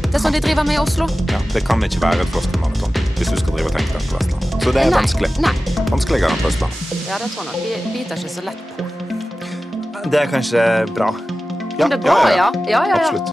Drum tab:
CC |----------------|----------------|----------------|----------------|
HH |xxoxxxoxxxoxxxox|xxoxxxoxxxoxxxox|xxoxxxoxxxoxxxox|xxoxxxoxxxooxxox|
SD |----o-------o---|----o-------o---|----o-------o---|----o-------o---|
BD |o---o---o---o---|o---o---o---o---|o---o---o---o---|o---o---o-------|

CC |x---------------|----------------|----------------|----------------|
HH |xxxxxxxxxxxxxxxx|xxxxxxxxxxxxxxxx|xxxxxxxxxxxxxxxx|xxxxxxxxxxxxxxxx|
SD |----------------|----------------|----------------|----------------|
BD |----------------|----------------|----------------|----------------|